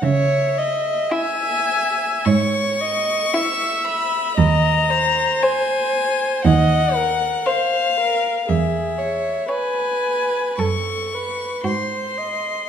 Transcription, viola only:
X:1
M:4/4
L:1/8
Q:1/4=57
K:C#m
V:1 name="Viola"
c d e2 c d e2 | _e =c3 e ^A c A | G c B2 A B ^B d |]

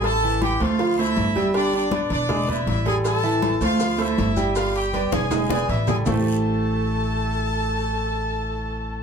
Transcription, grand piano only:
X:1
M:4/4
L:1/8
Q:1/4=159
K:Am
V:1 name="Grand piano"
z [E,Ee]2 [A,Ac] [F,Ff] [A,Ac]2 [G,Gg] | [G,Gg]2 [B,Bd]2 [^G,^G^g] [B,Bd]2 [=G,=GA]- | [G,GA] [E,Ee]2 [A,Ac] [F,Ff] [A,Ac]2 [G,Gg] | [G,Gg]2 [B,Bd]2 [^G,^G^g] [B,Bd]2 [=G,=GA] |
[A,EGAce]8- | [A,EGAce]8 |]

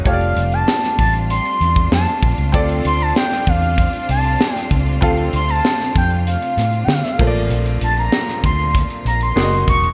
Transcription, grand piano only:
X:1
M:4/4
L:1/8
Q:1/4=97
K:Dm
V:1 name="Grand piano"
[A,FG^cd]8 | [CFAd]8 | [CFAf]6- [CFAf] [A,B,Fcd]- | [A,B,Fcd]6 [^A,^F^Gd^d]2 |]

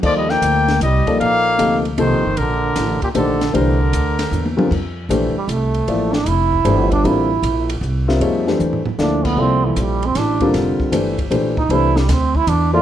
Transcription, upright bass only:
X:1
M:3/4
L:1/8
Q:"Swing" 1/4=154
K:Eblyd
V:1 name="Upright bass" clef=bass
E,,2 D,,2 C,, z | B,,,2 D,,2 (3C,, B,,, G,,, | B,,,2 A,,, z B,,,2 | C,,2 D,,2 =E,,2 |
[K:F] F,,2 B,,, z C,,2 | A,,,2 F,,,2 G,,,2 | A,,,2 B,,,2 C,,2 | F,,2 E,, z D,,2 |
C,,2 B,,,2 A,,,2 | F,,, z G,,,2 B,,,2 | C,,2 D,,2 E,,2 |]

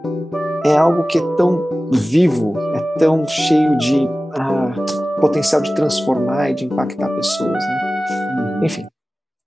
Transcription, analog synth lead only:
X:1
M:4/4
L:1/16
Q:1/4=108
K:Em
V:1 name="Analog synth lead"
z2 d2 e2 d2 B6 z2 | z2 d4 e2 f3 d3 z2 | z2 d4 e2 e4 d3 z | z2 d2 e2 f8 z2 |]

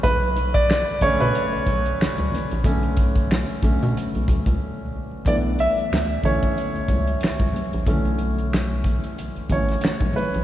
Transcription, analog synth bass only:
X:1
M:4/4
L:1/16
Q:"Swing 16ths" 1/4=92
K:Bm
V:1 name="Analog synth bass" clef=bass
B,,,4- B,,, z B,,, B,, z B,,, B,,,2 D,, D,, z ^A,,, | B,,,4- B,,, z B,,, B,, z B,,, D,, C,, z4 | B,,,3 z D,,2 B,,, z2 C,, C,,2 C,, C,, z ^A,,, | B,,,6- B,,, z2 A,,, A,,,2 B,,, B,,, z ^A,,, |]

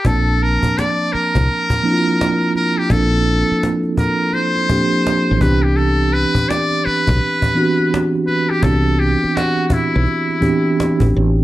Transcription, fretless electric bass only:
X:1
M:4/4
L:1/16
Q:"Swing 16ths" 1/4=84
K:Bb
V:1 name="Fretless electric bass" clef=bass
B,,,3 z4 C,, z8 | B,,,3 z8 z2 A,,, C,,2- | C,,3 z4 =B,,, z8 | C,,3 z4 =B,,, z4 z A,,, A,,,2 |]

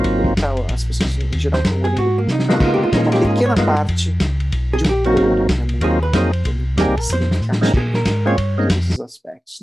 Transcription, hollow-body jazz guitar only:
X:1
M:4/4
L:1/8
Q:"Swing" 1/4=187
K:Ab
V:1 name="Hollow-body jazz guitar"
z8 | z c B A _G B, E G | (3F G F E G A d z2 | z4 z A G _G- |
_G2 z2 A _c =c2 | z2 A B c2 z2 | A B2 d2 z3 |]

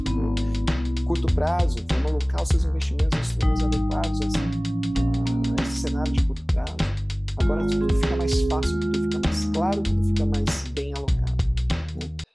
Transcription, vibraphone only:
X:1
M:4/4
L:1/8
Q:"Swing 16ths" 1/4=98
K:Ab
V:1 name="Vibraphone"
[_C=E]4 z4 | z3 [G,E]3 [F,D]2 | [F,D] [B,D]3 z4 | (3[A,F] [A,F] [CA] [CA]2 [A,F]2 [A,E] [A,_F]- |
[A,_F]2 z6 |]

